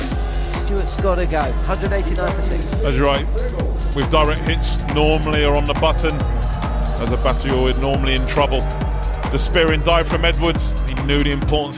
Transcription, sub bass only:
0.01 G1
0.23 G1
0.33 G1
0.44 G1
0.66 G1
0.77 G1
0.88 G1
1.10 G1
1.20 G1
1.31 G1
1.53 G1
1.64 G1
1.75 G1
1.97 G1
2.07 G1
2.18 G1
2.40 G1
2.51 G1
2.62 G1
2.84 G1
2.94 G1
3.05 G1
3.27 G1
3.38 G1
3.49 G1
3.71 G1
3.81 G1
3.92 G1
4.14 G1
4.25 G1
4.36 G1
4.58 G1
4.68 G1
4.79 G1
5.01 G1
5.12 G1
5.23 G1
5.45 G1
5.55 G1
5.66 G1
5.88 G1
5.98 G1
6.10 G1
6.31 G1
6.42 G1
6.53 G1
6.75 G1
6.85 G1
6.96 G1
7.18 G1
7.29 G1
7.40 G1
7.62 G1
7.72 G1
7.83 G1
8.05 G1
8.16 G1
8.27 G1
8.49 G1
8.59 G1
8.70 G1
8.92 G1
9.03 G1
9.14 G1
9.36 G1
9.46 G1
9.57 G1
9.79 G1
9.90 G1
10.01 G1
10.23 G1
10.33 G1
10.44 G1
10.66 G1
10.77 G1
10.88 G1
11.09 G1
11.20 G1
11.31 G1
11.53 G1

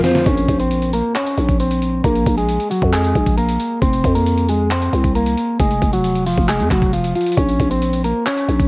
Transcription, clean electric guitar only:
0.04 F3 F4
0.26 C#4 C#5
0.60 C4 C5
0.93 A#3 A#4
1.15 C#4 C#5
1.60 C4 C5
2.04 A#3 A#4
2.37 G#3 G#4
2.71 F#3 F#4
2.93 G#3 G#4
3.38 A#3 A#4
3.82 C4 C5
4.15 A#3 A#4
4.49 G#3 G#4
4.71 C4 C5
5.15 A#3 A#4
5.60 G#3 G#4
5.93 F#3 F#4
6.26 F3 F4
6.48 G#3 G#4
6.70 F#3 F#4
6.93 F3 F4
7.15 F3 F4
7.37 C#4 C#5
7.71 C4 C5
8.04 A#3 A#4
8.26 C#4 C#5

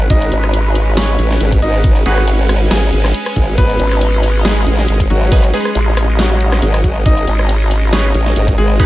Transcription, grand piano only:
0.10 D#4 D#5
0.97 C#4 C#5
1.62 D#4 D#5
2.06 F#4 F#5
2.71 G#4 G#5
3.58 B3 B4
4.45 G#3 G#4
5.10 F#3 F#4
5.54 G#3 G#4
6.19 F#3 F#4
7.06 D#4 D#5
7.93 C#4 C#5
8.58 G#3 G#4

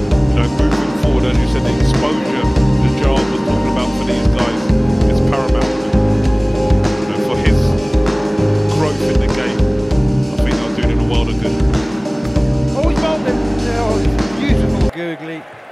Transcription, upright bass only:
0.11 C2
1.04 A#1
1.81 C2
2.43 B1
2.56 C2
3.49 G1
4.26 A#1
4.70 F1
5.93 G#1
6.70 G1
7.33 E1
7.46 F1
8.39 G#1
9.15 F1
9.59 G1
9.91 C2
10.83 A#1
11.60 C2
12.23 B1
12.36 C2
13.29 G1
14.05 A#1
14.49 F1

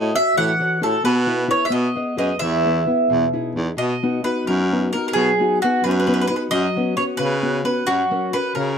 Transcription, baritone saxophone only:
Already playing: A2
0.36 A2
0.82 A2
1.04 B2
1.72 B2
2.17 F#2
2.39 E2
3.10 E2
3.55 E2
3.78 B2
4.47 F#2
5.14 B2
5.83 F#2
6.51 F#2
7.19 C#3
7.87 F#2
8.56 C#3

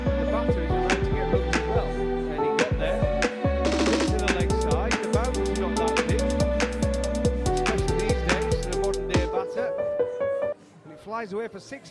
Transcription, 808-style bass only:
0.06 B1
0.49 B1
0.70 E1
0.91 B1
1.02 E1
1.12 E1
1.33 B1
1.75 E1
2.71 F#1
3.02 F#1
3.44 C#2
4.08 B1
4.29 A1
4.40 B1
4.50 B1
4.71 B1
5.13 B1
6.09 B1
6.30 D2
6.40 B1
6.82 B1
7.25 B1
7.46 E1
7.67 B1
7.78 E1
7.88 E1
8.09 B1
8.51 E1

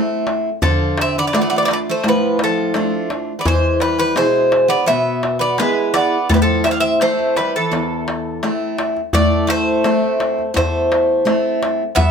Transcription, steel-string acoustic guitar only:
Already playing: A3 C4 E4
0.62 D3
1.34 A3 D4 F4
2.04 A2
2.74 A3 D4 F4
3.45 E3
4.16 B2 E4 G#4
4.89 B2
5.59 B3 E4 G#4
6.29 A2
7.01 A3 C4 E4
7.71 E2
8.43 A3 C4 E4
9.14 A2
9.84 A3 C4 E4
10.54 E2
11.25 A3 C4 E4
11.96 G2

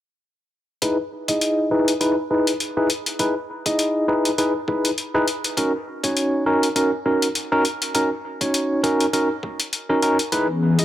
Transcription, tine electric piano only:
0.82 D#4 E4 G#4 B4
1.28 D#4 E4 G#4 D#5
1.71 D#4 E4 G#4 B4
2.01 D#4 E4 G#4 B4
2.30 D#4 E4 G#4 B4
2.77 D#4 E4 G#4 B4
3.20 D#4 E4 G#4 B4
3.66 D#4 E4 G#4 D#5
4.08 D#4 E4 G#4 B4
4.38 D#4 E4 G#4 B4
4.68 D#4 E4 G#4 B4
5.14 D#4 E4 G#4 B4
5.57 C#4 D#4 F#4 A#4
6.04 C#4 D#4 F#4 C#5
6.46 C#4 D#4 F#4 A#4
6.76 C#4 D#4 F#4 A#4
7.06 C#4 D#4 F#4 A#4
7.52 C#4 D#4 F#4 A#4
7.95 C#4 D#4 F#4 A#4
8.41 C#4 D#4 F#4 C#5
8.84 C#4 D#4 F#4 A#4
9.13 C#4 D#4 F#4 A#4
9.89 C#4 D#4 F#4 A#4
10.03 C#4 D#4 F#4 A#4
10.32 D#4 E4 G#4 B4
10.79 D#4 E4 G#4 D#5

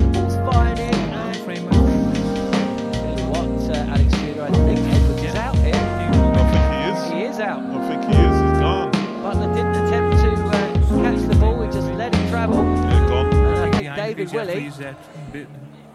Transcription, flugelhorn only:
0.14 F4
5.75 F4
6.15 D#4
7.75 F4
8.14 G4
9.34 G#4
12.55 F#4
12.94 G#4
13.74 F#4

